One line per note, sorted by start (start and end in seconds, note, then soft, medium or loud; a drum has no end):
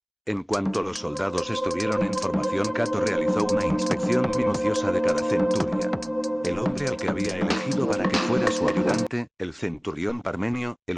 0.53 7.26 A#3 medium
0.53 7.26 D#4 medium
0.53 7.30 C5 medium
0.53 7.26 C5 medium
0.53 closed hi-hat medium
0.65 high conga medium
0.75 closed hi-hat medium
0.96 closed hi-hat medium
1.17 closed hi-hat soft
1.38 closed hi-hat medium
1.71 closed hi-hat medium
1.80 closed hi-hat medium
1.92 closed hi-hat soft
2.01 high conga medium
2.13 closed hi-hat soft
2.18 closed hi-hat medium
2.22 closed hi-hat medium
2.34 high conga medium
2.43 closed hi-hat medium
2.64 closed hi-hat medium
2.86 closed hi-hat medium
3.07 closed hi-hat medium
3.28 high conga medium
3.40 closed hi-hat soft
3.49 closed hi-hat medium
3.61 closed hi-hat soft
3.70 high conga medium
3.82 closed hi-hat soft
3.86 closed hi-hat medium
3.91 kick loud
3.91 closed hi-hat medium
4.03 high conga medium
4.12 closed hi-hat medium
4.24 kick loud
4.33 closed hi-hat medium
4.54 kick medium
4.54 closed hi-hat soft
4.76 closed hi-hat medium
5.08 closed hi-hat medium
5.18 closed hi-hat medium
5.30 closed hi-hat soft
5.39 high conga medium
5.51 closed hi-hat soft
5.56 closed hi-hat medium
5.60 kick loud
5.60 closed hi-hat medium
5.72 high conga medium
5.81 closed hi-hat soft
5.93 kick loud
6.03 closed hi-hat medium
6.24 closed hi-hat soft
6.45 closed hi-hat medium
6.66 kick medium
6.66 high conga loud
6.78 closed hi-hat soft
6.87 closed hi-hat medium
6.99 closed hi-hat soft
7.08 kick loud
7.08 high conga medium
7.20 closed hi-hat soft
7.25 closed hi-hat medium
7.29 7.91 C2 loud
7.29 9.07 A#3 medium
7.29 9.07 D#4 medium
7.29 9.07 C5 medium
7.29 closed hi-hat medium
7.41 high conga medium
7.50 snare medium
7.50 closed hi-hat medium
7.71 closed hi-hat medium
7.71 high conga medium
7.93 9.07 G1 medium
7.93 closed hi-hat medium
8.04 cross-stick soft
8.04 high conga medium
8.14 snare loud
8.14 closed hi-hat medium
8.35 high conga medium
8.47 cross-stick medium
8.47 closed hi-hat medium
8.56 closed hi-hat medium
8.68 cross-stick soft
8.68 closed hi-hat soft
8.77 high conga medium
8.89 closed hi-hat soft
8.89 low conga medium
8.94 closed hi-hat medium
8.98 closed hi-hat medium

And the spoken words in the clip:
En cuanto los soldados estuvieron en formación, Cato realizó una inspección minuciosa de cada centuria. El hombre al que había elegido para que fuera su ayudante, el centurión Parmenio, el